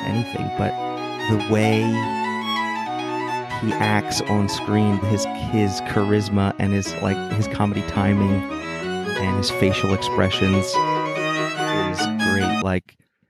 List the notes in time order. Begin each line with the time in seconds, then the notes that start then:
Already playing: A#2 C#4 F#4 A#5
0.14 G#5
0.25 G#5
0.34 B2 D#4 F#4 F#5
0.56 E4
0.77 D#4 B4
0.97 G#4 G#5
1.19 D#4 F#4 A#5
1.39 G#5
1.61 A2 C#4 A4 F#5
1.72 G#5
1.81 A5
1.93 B5
2.03 F#4 A5
2.24 B5
2.44 E4 G#4 C#6
2.56 B5
2.76 A5
2.86 B2 D#4 F#4 F#5
2.99 G#5
3.08 A5
3.20 B5
3.28 F#4 A5
3.50 B5
3.71 D#3 D#4 A5
3.82 G#5
4.03 F#5
4.14 C#3 E4 G#5
4.26 B5
4.48 A5
4.58 B2 D#4 G#5
4.71 F#5
4.92 E5
5.01 A2 C#4 C#5
5.25 F#5
5.47 B2 B3 G#4 F#5
5.94 E5
6.39 B2 D#4 F#4
6.63 D#5 D#6
6.85 E2 E4 E5 E6
7.07 F#2 F#4 F#5 F#6
7.30 E2 E4 E5 E6
7.40 C#2 C#4 C#5 C#6
7.62 D#2 D#4 D#5 D#6
7.72 E2 E4 E5 E6
7.94 C#2 C#4 C#5 C#6
8.17 B2 B3 B4 B5
8.27 C#2 C#4 C#5 C#6
8.49 D#2 D#4 D#5 D#6
8.60 E2 E4 E5 E6
8.82 F#2 F#4 F#5 F#6
9.03 G#2 G#4 G#5 G#6
9.15 B2 B4 B5 B6
9.25 B2 B3 B4 B5
9.47 B2 F#4 C#5 C#6
9.69 F#4 D#5 D#6
9.90 B2 F#4 C#5 C#6
10.00 B4 B5
10.11 F#4
10.22 C#5 C#6
10.32 B2 F#4 D#5 D#6
10.53 F#4 C#5 C#6
10.73 D#3 F#4 B4 B5
10.84 B4 B5
10.95 F#4
11.05 C#5 C#6
11.15 D#3 F#4 D#5 D#6
11.36 F#4 E5 E6
11.56 D#3 F#4 F#5 F#6
11.67 A5 A6
11.78 F#4
11.97 A2 D#4 F#5 F#6
12.19 D#4 G#5 G#6
12.40 A2 D#4 F#5 F#6
12.50 D#5 D#6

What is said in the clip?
anything, but the way he acts on screen, his his charisma and his like his comedy timing and his facial expressions is great. Like,